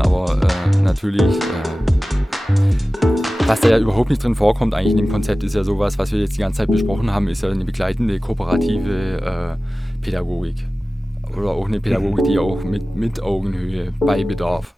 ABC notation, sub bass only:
X:1
M:4/4
L:1/16
Q:"Swing 16ths" 1/4=131
K:F#m
V:1 name="Sub bass" clef=bass
=G,,, z G,,, z2 =G,,2 E,,, z2 G,, z4 E,,, | =G,,, z G,,, z2 =G,,2 E,,, D,,, z6 G,, | F,,,16- | F,,,16 |
E,,,16- | E,,,12- E,,,2 D,,,2- | D,,,16- | D,,,16 |]